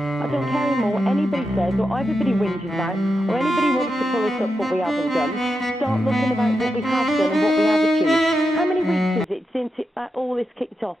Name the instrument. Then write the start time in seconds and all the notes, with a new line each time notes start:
cello
Already playing: D3
0.29 C3
0.41 C4
0.81 A3
0.93 G3
1.33 F3
1.46 C2
1.71 G3
1.97 A3
2.22 G3
2.45 F3
2.68 E3
2.92 G3
3.29 F3
3.40 F4
3.79 D4
3.90 C4
4.27 B3
4.38 A3
4.61 C4
4.85 D4
5.10 C4
5.35 B3
5.61 B3
5.85 A2
6.10 B3
6.35 A3
6.59 B3
6.83 C4
7.08 D4
7.32 D#4
8.06 E4
8.33 D#4
8.82 F#3
9.20 E3